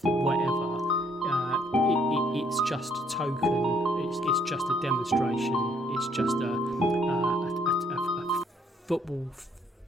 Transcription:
X:1
M:4/4
L:1/16
Q:1/4=142
K:Fm
V:1 name="Synth bell"
a2 b2 c'4 e'3 c' e'2 c'2 | g2 b2 c'4 e'3 c'4- c' | a2 b2 c'4 e'3 c' e'2 c'2 | g2 b2 c'4 =e'3 c'4- c' |
a2 b2 c'4 e'3 c' e'2 c'2 |]
V:2 name="Felt piano"
[F,EA]16 | [C,B,E]16 | [F,EA]16 | [C,B,=E]8- [C,B,E]2 [C,B,E]6 |
[F,EA]16 |]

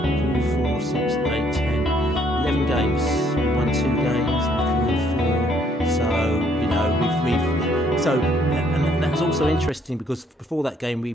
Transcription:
X:1
M:4/4
L:1/16
Q:1/4=99
K:Dlyd
V:1 name="Clean electric guitar"
C2 B,2 D2 B,2 D2 D2 E2 F2 | C2 B,2 D2 B,2 D2 D2 E2 F2 | C2 B,2 D2 B,2 D2 D2 E2 F2 | C2 B,2 D2 B,2 D2 D2 E2 F2 |]
V:2 name="Ambient pad"
[D,A,B,EF]16- | [D,A,B,EF]16 | [D,E,FG]16- | [D,E,FG]16 |]
V:3 name="Analog synth bass" clef=bass
D,,2 D,,3 z D,,2 D,,2 D,,2 D,,2 D,,2 | D,,2 D,,3 z D,,2 D,,2 D,,2 D,,2 D,,2 | E,,2 E,,3 z E,,2 E,,2 E,,2 E,,2 E,,2 | E,,2 E,,3 z E,,2 E,,2 E,,2 E,,2 E,,2 |]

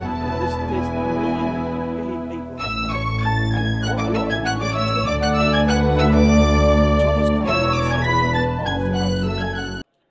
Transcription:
X:1
M:4/4
L:1/16
Q:1/4=98
K:A
V:1 name="Violin section"
a4 g8- g2 z2 | e'2 c'2 a'2 g'2 f' d' e' g' f' d' e'2 | d' f' e' g' f'2 e' d'6- d' z2 | e'2 d' g' b'2 a'2 g'2 f'2 e' g' f'2 |]
V:2 name="Violin section"
[EB]4 [EB]8- [EB]2 z2 | e2 c2 a2 g2 f d e g f d e2 | d f e g f2 e d6- d z2 | e2 d g b2 a2 g2 f2 e g f2 |]
V:3 name="Viola section"
[B,E]4 [B,E]8- [B,E]2 z2 | z8 A4 c4 | d4 B4 d8 | c4 B4 B4 A4 |]
V:4 name="Cello section" clef=bass
E,,12- E,,2 z2 | A,,16 | D,,16 | E,,8 F,,8 |]
V:5 name="Double bass section" clef=bass
E,,,12- E,,,2 z2 | A,,,16 | D,,16 | E,,,8 F,,,8 |]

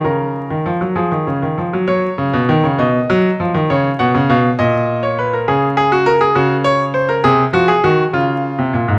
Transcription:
X:1
M:6/8
L:1/16
Q:3/8=67
K:F#
V:1 name="Grand piano"
A6 G6 | c6 d6 | c2 f2 e2 d3 c B A | G2 G F A G F2 c2 ^B A |
G2 F G F2 E6 |]
V:2 name="Grand piano" clef=bass
C,3 D, E, F, E, D, C, D, E, F, | F,2 C, B,, D, C, B,,2 F,2 E, D, | C,2 B,, C, B,,2 A,,6 | C,6 C,6 |
^B,,2 E,2 D,2 C,3 B,, A,, G,, |]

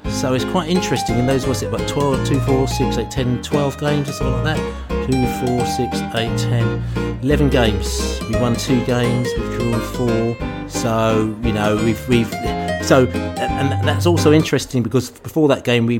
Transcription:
X:1
M:3/4
L:1/16
Q:"Swing" 1/4=174
K:Bbmix
V:1 name="Steel-string acoustic guitar"
z8 a2 g2 | f2 e2 d2 _c2 =c2 _d2 | d2 e2 f2 a6 | z4 e4 d2 e2- |
e4 _d2 z4 g2- | g2 f2 g6 f2 | z12 | [K:Cm] z2 G2 A2 =B2 c2 d2 |
e2 d2 c2 B2 c2 B2 | A2 c2 d2 =B2 c4 | z12 | z2 e2 c4 d2 f2- |
f2 e2 c4 e2 g2- | g4 z4 =B2 d2 |]
V:2 name="Steel-string acoustic guitar"
[A,CFA]2 z2 [A,CFA] z3 [A,CFA] z3 | [F,CEA]2 z2 [F,CEA] z3 [F,CEA] z3 | [F,A,DFB]2 z2 [F,A,DFB] z3 [F,A,DFB] z3 | [E,G,B,DG]2 z2 [E,G,B,DG] z3 [E,G,B,DG] z3 |
[F,A,_DFB]2 z2 [F,A,DFB] z3 [F,A,DFB] z3 | [E,G,B,DG]2 z2 [E,G,B,DG] z3 [E,G,B,DG] z3 | [F,A,DFB]2 z2 [F,A,DFB] z3 [F,A,DFB] z3 | [K:Cm] [C,G,B,EG]2 z2 [C,G,B,EG] z3 [C,G,B,EG] z3 |
[E,G,CEA]2 z2 [E,G,CEA] z3 [E,G,CEA] z3 | [A,EFc]2 z2 [A,EFc] z3 [A,EFc] z3 | [D,F,=B,DG]2 z2 [D,F,B,DG] z3 [D,F,B,DG] z3 | [E,G,B,DG]2 z2 [E,G,B,DG] z3 [E,G,B,DG] z3 |
[F,CEA]2 z2 [F,CEA] z3 [F,CEA] z3 | [D,F,=B,DG]2 z2 [D,F,B,DG] z3 [D,F,B,DG] z3 |]
V:3 name="Upright bass" clef=bass
A,,,12 | F,,,4 G,,,4 A,,,4 | B,,,12 | E,,12 |
B,,,4 C,,4 _D,,4 | E,,12 | B,,,12 | [K:Cm] C,,12 |
A,,,12 | A,,,12 | G,,,12 | E,,4 D,,4 E,,4 |
F,,12 | G,,12 |]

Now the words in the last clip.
So it's quite interesting. In those, what's it, about 12, 2, 4, 6, 8, 10, 12 games or something like that? 2, 4, 6, 8, 10. 11 games. We've won two games, we've drawn four. So, you know, we've, we've, so, and that's also interesting because before that game we